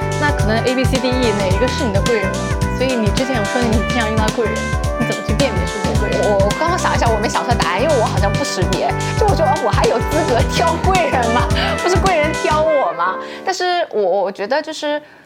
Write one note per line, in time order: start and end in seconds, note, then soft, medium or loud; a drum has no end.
0.00 0.24 G1 medium
0.00 0.28 G3 medium
0.00 0.29 D4 medium
0.00 0.96 F#4 medium
0.00 0.43 A4 loud
0.00 0.29 B4 medium
0.00 1.25 D5 medium
0.00 shaker soft
0.12 open hi-hat medium
0.12 tambourine medium
0.12 shaker soft
0.28 0.75 G3 medium
0.28 0.75 D4 medium
0.28 0.76 B4 medium
0.28 0.75 F#5 medium
0.28 kick medium
0.28 closed hi-hat soft
0.28 shaker medium
0.39 0.63 G1 medium
0.39 0.99 G4 medium
0.39 kick medium
0.39 closed hi-hat medium
0.39 shaker medium
0.56 shaker soft
0.67 closed hi-hat medium
0.67 tambourine medium
0.67 shaker medium
0.84 0.93 G1 medium
0.84 kick loud
0.84 closed hi-hat medium
0.84 shaker medium
0.95 1.21 G3 medium
0.95 1.22 D4 medium
0.95 1.23 F#4 medium
0.95 1.54 A4 medium
0.95 1.22 B4 loud
0.95 snare loud
0.95 closed hi-hat medium
0.95 tambourine loud
0.95 shaker medium
1.12 kick medium
1.12 shaker medium
1.23 1.37 E1 loud
1.23 2.02 G3 medium
1.23 2.02 D4 medium
1.23 2.02 E4 medium
1.23 2.02 B4 loud
1.23 open hi-hat medium
1.23 tambourine medium
1.23 shaker medium
1.40 1.49 F#1 medium
1.40 snare medium
1.40 closed hi-hat medium
1.40 shaker medium
1.51 1.88 E1 loud
1.51 1.98 B4 loud
1.51 kick loud
1.51 closed hi-hat medium
1.51 tambourine medium
1.51 shaker medium
1.67 snare medium
1.67 shaker soft
1.78 closed hi-hat medium
1.78 tambourine medium
1.78 shaker medium
1.95 2.04 G1 medium
1.95 2.37 C5 loud
1.95 kick loud
1.95 closed hi-hat medium
1.95 shaker soft
2.06 snare loud
2.06 closed hi-hat medium
2.06 tambourine loud
2.06 shaker medium
2.22 2.46 B1 medium
2.22 2.69 G3 medium
2.22 2.70 D4 medium
2.22 2.70 E4 medium
2.22 2.70 B4 medium
2.22 shaker soft
2.34 2.54 D5 loud
2.34 open hi-hat medium
2.34 tambourine medium
2.34 shaker soft
2.51 2.91 B4 medium
2.51 kick medium
2.51 closed hi-hat medium
2.51 shaker soft
2.61 2.85 B1 loud
2.61 kick medium
2.61 closed hi-hat medium
2.61 shaker medium
2.78 shaker soft
2.89 3.30 G3 medium
2.89 3.30 D4 medium
2.89 3.31 E4 medium
2.89 3.31 B4 loud
2.89 closed hi-hat medium
2.89 tambourine medium
2.89 shaker medium
3.06 3.16 A1 medium
3.06 kick loud
3.06 closed hi-hat medium
3.06 shaker medium
3.17 3.76 G4 loud
3.17 muted slap bass stroke medium
3.17 snare loud
3.17 closed hi-hat medium
3.17 tambourine loud
3.17 shaker medium
3.34 3.43 G1 medium
3.34 shaker medium
3.45 3.73 G3 medium
3.45 3.73 D4 medium
3.45 3.73 E4 medium
3.45 3.73 B4 loud
3.45 open hi-hat medium
3.45 tambourine medium
3.45 shaker medium
3.61 3.71 C2 medium
3.61 snare medium
3.61 closed hi-hat medium
3.61 shaker medium
3.72 4.10 D2 loud
3.72 4.21 D5 loud
3.72 kick loud
3.72 closed hi-hat medium
3.72 tambourine medium
3.72 shaker medium
3.89 snare medium
3.89 shaker soft
4.00 closed hi-hat medium
4.00 tambourine medium
4.00 shaker medium
4.17 4.27 F#2 medium
4.17 4.53 A3 medium
4.17 4.54 D4 medium
4.17 4.54 F#4 medium
4.17 4.31 B4 loud
4.17 4.54 C5 medium
4.17 kick medium
4.17 closed hi-hat medium
4.17 shaker soft
4.28 4.85 C5 loud
4.28 muted slap bass stroke soft
4.28 snare loud
4.28 closed hi-hat medium
4.28 tambourine loud
4.28 shaker medium
4.45 4.68 D2 loud
4.45 shaker soft
4.56 open hi-hat medium
4.56 tambourine medium
4.56 shaker soft
4.73 5.19 A3 medium
4.73 5.20 D4 medium
4.73 5.20 F#4 medium
4.73 5.20 C5 medium
4.73 kick loud
4.73 closed hi-hat soft
4.73 shaker soft
4.84 5.43 D5 loud
4.84 kick medium
4.84 closed hi-hat medium
4.84 shaker medium
5.01 5.10 D3 loud
5.01 shaker medium
5.12 closed hi-hat medium
5.12 tambourine medium
5.12 shaker medium
5.28 5.38 D3 loud
5.28 kick loud
5.28 closed hi-hat medium
5.28 shaker medium
5.39 5.54 D2 loud
5.39 5.80 A3 medium
5.39 5.80 D4 medium
5.39 5.81 F#4 medium
5.39 5.98 A4 loud
5.39 5.81 C5 loud
5.39 snare loud
5.39 closed hi-hat medium
5.39 tambourine loud
5.39 shaker medium
5.56 5.66 E2 medium
5.56 kick medium
5.56 shaker medium
5.67 open hi-hat medium
5.67 tambourine medium
5.67 shaker soft
5.84 5.93 D2 medium
5.84 snare medium
5.84 closed hi-hat medium
5.84 shaker medium
5.95 6.32 C2 loud
5.95 6.45 G3 medium
5.95 6.45 C4 medium
5.95 6.45 E4 medium
5.95 6.45 B4 medium
5.95 6.43 B4 loud
5.95 kick loud
5.95 closed hi-hat medium
5.95 tambourine medium
5.95 shaker medium
6.12 snare medium
6.12 shaker soft
6.23 closed hi-hat medium
6.23 tambourine medium
6.23 shaker medium
6.40 6.49 B1 loud
6.40 6.82 C5 loud
6.40 kick loud
6.40 closed hi-hat medium
6.40 shaker soft
6.50 muted slap bass stroke soft
6.50 snare loud
6.50 closed hi-hat medium
6.50 tambourine loud
6.50 shaker medium
6.67 6.91 C2 medium
6.67 7.14 G3 medium
6.67 7.14 C4 medium
6.67 7.14 E4 medium
6.67 7.14 B4 medium
6.67 shaker soft
6.78 6.99 D5 loud
6.78 open hi-hat medium
6.78 tambourine medium
6.78 shaker medium
6.95 7.36 B4 medium
6.95 kick loud
6.95 closed hi-hat medium
6.95 shaker soft
7.06 7.30 C2 loud
7.06 kick medium
7.06 closed hi-hat medium
7.06 shaker medium
7.22 shaker medium
7.34 7.75 G3 medium
7.34 7.75 C4 medium
7.34 7.75 E4 medium
7.34 7.75 B4 loud
7.34 closed hi-hat medium
7.34 tambourine medium
7.34 shaker medium
7.51 7.60 B1 medium
7.51 kick medium
7.51 closed hi-hat medium
7.51 shaker medium
7.61 8.21 G4 medium
7.61 muted slap bass stroke medium
7.61 snare loud
7.61 closed hi-hat medium
7.61 tambourine loud
7.61 shaker medium
7.78 7.88 A1 medium
7.78 shaker medium
7.89 8.36 G1 loud
7.89 8.45 G3 medium
7.89 8.45 D4 medium
7.89 8.45 F#4 medium
7.89 8.46 B4 medium
7.89 open hi-hat medium
7.89 tambourine medium
7.89 shaker soft
8.06 snare medium
8.06 closed hi-hat medium
8.06 shaker medium
8.17 8.63 D5 loud
8.17 kick loud
8.17 closed hi-hat medium
8.17 tambourine medium
8.17 shaker medium
8.34 snare medium
8.34 shaker soft
8.45 closed hi-hat medium
8.45 tambourine medium
8.45 shaker medium
8.62 8.71 B1 medium
8.62 8.98 G3 medium
8.62 8.98 D4 medium
8.62 8.98 F#4 medium
8.62 8.99 B4 medium
8.62 8.76 B4 loud
8.62 kick loud
8.62 closed hi-hat medium
8.62 shaker soft
8.73 9.29 A4 loud
8.73 muted slap bass stroke soft
8.73 snare loud
8.73 closed hi-hat medium
8.73 tambourine loud
8.73 shaker medium
8.90 9.13 G1 medium
8.90 shaker soft
9.00 open hi-hat medium
9.00 tambourine medium
9.00 shaker medium
9.17 9.64 G3 medium
9.17 9.64 D4 medium
9.17 9.64 B4 medium
9.17 9.64 F#5 medium
9.17 kick loud
9.17 closed hi-hat medium
9.17 shaker medium
9.28 9.52 G1 medium
9.28 9.87 G4 loud
9.28 kick medium
9.28 closed hi-hat medium
9.28 shaker medium
9.45 shaker medium
9.56 closed hi-hat medium
9.56 tambourine medium
9.56 shaker medium
9.73 9.82 G1 loud
9.73 kick loud
9.73 closed hi-hat medium
9.73 shaker medium
9.84 10.10 G3 medium
9.84 10.11 D4 medium
9.84 10.12 F#4 medium
9.84 10.37 A4 loud
9.84 10.12 B4 medium
9.84 snare loud
9.84 closed hi-hat medium
9.84 tambourine loud
9.84 shaker medium
10.01 kick medium
10.01 shaker medium
10.11 10.26 E1 loud
10.11 10.91 G3 medium
10.11 10.91 D4 medium
10.11 10.91 E4 medium
10.11 10.91 B4 medium
10.11 open hi-hat medium
10.11 tambourine medium
10.11 shaker soft
10.28 10.38 F#1 medium
10.28 snare medium
10.28 closed hi-hat medium
10.28 shaker medium
10.36 10.43 A#4 medium
10.36 kick loud
10.36 closed hi-hat medium
10.36 tambourine medium
10.36 shaker medium
10.40 10.77 E2 loud
10.40 10.76 B4 loud
10.56 snare medium
10.56 shaker soft
10.67 closed hi-hat medium
10.67 tambourine medium
10.67 shaker medium
10.77 10.87 A#4 medium
10.84 10.93 D2 medium
10.84 11.24 B4 loud
10.84 kick medium
10.84 closed hi-hat medium
10.84 shaker soft
10.95 snare loud
10.95 closed hi-hat medium
10.95 tambourine loud
10.95 shaker medium
11.12 11.35 E2 medium
11.12 11.58 G3 medium
11.12 11.59 D4 medium
11.12 11.59 E4 medium
11.12 11.59 A4 medium
11.12 shaker soft
11.23 11.48 D5 loud
11.23 open hi-hat medium
11.23 tambourine medium
11.23 shaker medium
11.40 kick loud
11.40 closed hi-hat medium
11.40 shaker soft
11.46 11.53 D#5 medium
11.50 11.74 E2 medium
11.50 12.09 E5 loud
11.50 kick medium
11.50 closed hi-hat medium
11.50 shaker medium
11.68 shaker soft
11.78 12.19 G3 medium
11.78 12.19 D4 medium
11.78 12.19 E4 medium
11.78 12.20 B4 loud
11.78 closed hi-hat medium
11.78 tambourine medium
11.78 shaker medium
11.95 12.05 D2 medium
11.95 kick loud
11.95 closed hi-hat medium
11.95 shaker medium
12.06 12.65 B4 loud
12.06 muted slap bass stroke medium
12.06 snare loud
12.06 closed hi-hat medium
12.06 tambourine loud
12.06 shaker medium
12.23 12.32 B1 loud
12.23 shaker medium
12.34 12.62 G3 medium
12.34 12.62 D4 medium
12.34 12.62 E4 medium
12.34 12.62 B4 medium
12.34 open hi-hat medium
12.34 tambourine medium
12.34 shaker medium
12.51 12.60 C2 medium
12.51 snare medium
12.51 closed hi-hat medium
12.51 shaker medium
12.63 12.86 C5 loud
12.85 12.94 D5 medium
12.93 13.05 C5 medium
13.04 13.42 A3 medium
13.04 13.43 D4 medium
13.04 13.43 F#4 medium
13.04 13.14 B4 medium
13.04 13.43 C5 medium
13.13 13.19 C5 medium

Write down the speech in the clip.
那可能 A B C D E 哪一个是你的贵人呢？所以你之前有说你经常遇到贵人，你怎么去辨别谁是你的贵人？我我刚刚想一下，我没想出来答案，因为我好像不识别。就我说，哦我还有资格 挑贵人吗？不是贵人挑我吗？但是我我觉得就是，